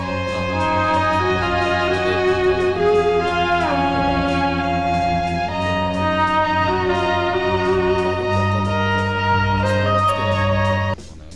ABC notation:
X:1
M:3/4
L:1/16
Q:1/4=66
K:Ebdor
V:1 name="Violin"
a12 | a4 f4 a4 | b2 b2 b2 b2 b2 b2 | b2 b2 b2 b2 b2 b2 |]
V:2 name="Violin"
c4 e8 | f4 a4 f4 | e2 e2 e2 e2 e2 e2 | e2 e2 e2 e2 e2 e2 |]
V:3 name="Viola"
z2 E3 G F2 G4 | A2 F2 D6 z2 | z2 E3 G F2 G4 | z2 B4 c e d4 |]
V:4 name="Cello" clef=bass
G,,12 | F,,12 | G,,4 G,,4 G,,4 | =G,,4 G,,4 G,,4 |]